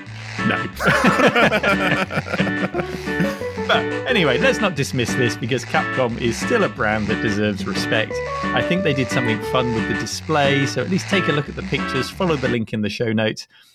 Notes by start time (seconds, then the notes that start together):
0.06 A1, long guiro
0.38 C#4 E4 A4, high conga, short guiro
0.56 short guiro
0.72 C#2, long guiro
1.05 E2 C#4 E4 A4, high conga, short guiro
1.23 short guiro
1.39 D2, long guiro
1.56 low conga
1.71 D4 F#4 A4, high conga, short guiro
1.90 short guiro
2.05 F#2, long guiro
2.38 A1 D4 F#4 A4, high conga, low conga, short guiro
2.57 short guiro
2.72 D2 F#4, long guiro
3.06 D4 F#4 A4, high conga, short guiro
3.24 C#5, short guiro
3.39 F#2 B4, long guiro
3.57 A4, high conga
3.73 A1 D4 F#4 A4, high conga, short guiro
3.91 B4, short guiro
4.07 D2 A4, long guiro
4.41 D4 F#4 A4, high conga, short guiro
4.59 short guiro
4.75 F#2, long guiro
5.08 A1 D4 F#4 A4, high conga, low conga, short guiro
5.25 short guiro
5.42 A1, long guiro
5.75 C#4 E4 A4, high conga, short guiro
5.93 short guiro
6.09 C#2, long guiro
6.25 high conga
6.42 A1 C#4 E4 A4, high conga, short guiro
6.60 short guiro
6.76 D2, long guiro
6.92 low conga
7.09 D4 F#4 A4, high conga, short guiro
7.27 short guiro
7.43 F#2, long guiro
7.60 high conga
7.74 A1 D4 F#4 A4, high conga, low conga, short guiro
7.94 short guiro
8.10 D2 B4, long guiro
8.27 C#5
8.43 D4 F#4 A4, high conga, short guiro
8.59 D5, short guiro
8.77 F#2, long guiro
9.10 A1 D4 F#4 B4, high conga, short guiro
9.26 A4, short guiro
9.43 D2 A4, long guiro
9.77 D4 F#4 A4, high conga, short guiro
9.94 short guiro
10.11 F#2, long guiro
10.44 A1 D4 F#4 A4, high conga, low conga, short guiro
10.61 short guiro
10.78 A1, long guiro
11.11 C#4 E4 A4, high conga, short guiro
11.29 short guiro
11.45 C#2, long guiro
11.62 high conga
11.78 E2 C#4 E4 G4, high conga, short guiro
11.95 short guiro
12.12 D2, long guiro
12.29 low conga
12.45 D4 F#4 A4, high conga, short guiro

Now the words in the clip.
No. but anyway, let's not dismiss this because Capcom is still a brand that deserves respect. I think they did something fun with the display, so at least take a look at the pictures, follow the link in the show notes.